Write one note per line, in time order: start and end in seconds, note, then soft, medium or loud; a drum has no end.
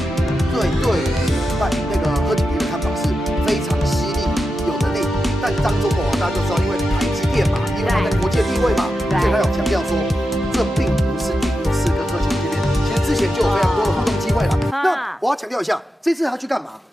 0.00 1.24 E3 medium
0.00 1.24 G3 medium
0.00 1.24 C4 medium
0.00 1.24 E4 medium
0.00 1.24 G4 medium
0.00 riser medium
0.17 0.27 E1 loud
0.17 kick medium
0.17 closed hi-hat medium
0.28 0.38 E1 medium
0.28 mid tom medium
0.39 0.49 E1 loud
0.39 kick medium
0.39 closed hi-hat medium
0.39 high tom medium
0.61 0.71 E1 loud
0.61 closed hi-hat medium
0.61 mid tom medium
0.73 0.82 E1 medium
0.73 mid tom medium
0.84 0.93 E1 loud
0.84 closed hi-hat medium
0.84 mid tom medium
1.06 1.15 E1 loud
1.06 closed hi-hat medium
1.06 floor tom loud
1.17 floor tom medium
1.28 1.37 D2 loud
1.28 4.77 F3 medium
1.28 4.77 A3 medium
1.28 8.30 D4 medium
1.28 4.77 D4 medium
1.28 4.77 F4 medium
1.28 4.77 A4 medium
1.28 kick loud
1.28 closed hi-hat medium
1.28 crash loud
1.28 impact medium
1.50 1.59 D2 loud
1.50 closed hi-hat medium
1.61 1.70 D2 loud
1.72 1.81 D2 loud
1.72 snare loud
1.72 closed hi-hat medium
1.94 2.03 D2 loud
1.94 closed hi-hat medium
2.05 2.14 D2 loud
2.05 mid tom loud
2.16 2.25 D2 loud
2.16 closed hi-hat medium
2.38 2.47 D2 loud
2.38 kick medium
2.38 closed hi-hat medium
2.49 2.58 D2 loud
2.60 2.69 D2 loud
2.60 snare loud
2.60 closed hi-hat medium
2.82 2.91 D2 loud
2.82 closed hi-hat medium
3.04 3.13 D2 loud
3.04 kick loud
3.04 closed hi-hat medium
3.26 3.35 D2 loud
3.26 closed hi-hat medium
3.37 3.46 D2 loud
3.48 3.57 D2 loud
3.48 snare loud
3.48 closed hi-hat medium
3.70 3.80 D2 loud
3.70 kick medium
3.70 closed hi-hat medium
3.81 3.90 D2 loud
3.81 mid tom loud
3.92 4.01 D2 loud
3.92 kick loud
3.92 closed hi-hat medium
4.14 4.23 D2 loud
4.14 closed hi-hat medium
4.25 4.34 D2 loud
4.36 4.45 D2 loud
4.36 snare loud
4.36 closed hi-hat medium
4.59 4.68 D2 loud
4.59 closed hi-hat medium
4.80 4.90 G1 loud
4.80 14.72 G3 medium
4.80 8.30 D4 medium
4.80 8.30 F4 medium
4.80 8.30 G4 medium
4.80 8.30 A#4 medium
4.80 8.30 A5 medium
4.80 kick loud
4.80 closed hi-hat medium
5.03 5.12 G1 loud
5.03 closed hi-hat medium
5.14 5.23 G1 loud
5.24 5.34 G1 loud
5.24 snare loud
5.24 closed hi-hat medium
5.47 5.56 G1 medium
5.47 closed hi-hat medium
5.58 5.67 G1 loud
5.58 mid tom loud
5.69 5.78 G1 loud
5.69 closed hi-hat medium
5.91 6.00 G1 loud
5.91 kick medium
5.91 closed hi-hat medium
6.02 6.11 G1 loud
6.13 6.22 G1 loud
6.13 snare loud
6.13 closed hi-hat medium
6.35 6.44 G1 loud
6.35 closed hi-hat medium
6.57 6.66 G1 loud
6.57 kick loud
6.57 closed hi-hat medium
6.79 6.88 G1 loud
6.79 closed hi-hat medium
6.90 6.99 G1 loud
7.01 7.10 G1 loud
7.01 snare loud
7.01 closed hi-hat medium
7.23 7.32 G1 loud
7.23 kick medium
7.23 closed hi-hat medium
7.34 7.43 G1 medium
7.34 mid tom loud
7.45 7.54 G1 loud
7.45 kick medium
7.45 closed hi-hat medium
7.56 mid tom loud
7.67 7.76 G1 loud
7.67 closed hi-hat medium
7.78 7.87 G1 medium
7.89 7.98 G1 loud
7.89 closed hi-hat medium
7.89 high tom medium
8.11 8.20 G1 loud
8.11 closed hi-hat medium
8.11 mid tom loud
8.23 floor tom loud
8.34 8.43 C2 loud
8.34 11.61 C4 medium
8.34 11.61 E4 medium
8.34 11.61 G4 medium
8.34 11.61 C5 medium
8.34 kick loud
8.34 crash medium
8.56 8.65 C2 loud
8.56 closed hi-hat medium
8.67 8.76 C2 loud
8.78 8.87 C2 loud
8.78 snare loud
8.78 closed hi-hat medium
9.00 9.09 C2 loud
9.00 closed hi-hat medium
9.11 9.20 C2 loud
9.11 mid tom loud
9.22 9.31 C2 loud
9.22 closed hi-hat medium
9.44 9.53 C2 loud
9.44 kick medium
9.44 closed hi-hat medium
9.55 9.64 C2 loud
9.66 9.75 C2 loud
9.66 snare loud
9.66 closed hi-hat medium
9.88 9.97 C2 loud
9.88 closed hi-hat medium
10.10 10.19 C2 loud
10.10 kick loud
10.10 closed hi-hat medium
10.32 10.41 C2 loud
10.32 closed hi-hat medium
10.43 10.52 C2 medium
10.54 10.63 C2 loud
10.54 snare loud
10.54 closed hi-hat medium
10.76 10.85 C2 loud
10.76 kick medium
10.76 closed hi-hat medium
10.87 10.96 C2 loud
10.87 mid tom loud
10.98 11.07 C2 loud
10.98 kick loud
10.98 closed hi-hat medium
11.20 11.29 C2 loud
11.20 closed hi-hat medium
11.31 11.40 C2 medium
11.42 11.52 C2 loud
11.42 snare loud
11.42 closed hi-hat medium
11.65 11.92 G1 loud
11.65 14.72 D4 medium
11.65 14.72 F4 medium
11.65 14.72 G4 medium
11.65 14.72 A#4 medium
11.65 14.72 A5 medium
11.65 closed hi-hat medium
11.87 kick loud
11.87 closed hi-hat medium
12.09 12.18 G1 loud
12.09 closed hi-hat medium
12.20 12.29 G1 loud
12.30 12.40 G1 loud
12.30 snare loud
12.30 closed hi-hat medium
12.52 12.62 G1 loud
12.52 closed hi-hat medium
12.63 12.73 G1 loud
12.63 mid tom loud
12.75 12.84 G1 loud
12.75 closed hi-hat medium
12.97 13.06 G1 loud
12.97 kick medium
12.97 closed hi-hat medium
13.08 13.17 G1 medium
13.19 13.28 G1 loud
13.19 snare loud
13.19 closed hi-hat medium
13.41 13.50 G1 loud
13.41 closed hi-hat medium
13.63 13.72 G1 loud
13.63 kick loud
13.63 closed hi-hat medium
13.85 13.94 G1 loud
13.85 closed hi-hat medium
13.96 14.05 G1 loud
14.07 14.16 G1 loud
14.07 snare loud
14.07 closed hi-hat medium
14.29 14.38 G1 loud
14.29 kick medium
14.29 closed hi-hat medium
14.40 14.49 G1 medium
14.40 mid tom loud
14.51 14.60 G1 loud
14.51 kick loud
14.51 closed hi-hat medium
14.62 mid tom loud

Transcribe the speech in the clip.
这对于拜那个贺锦丽的看法是非常犀利、有能力，但张忠谋啊，大家就知道，因为台积电嘛，因为他在国际的地位嘛，所以他有强调说，这并不是第一次跟贺锦丽见面，其实之前就有非常多的互动机会了。那我要强调一下，这次他去干嘛？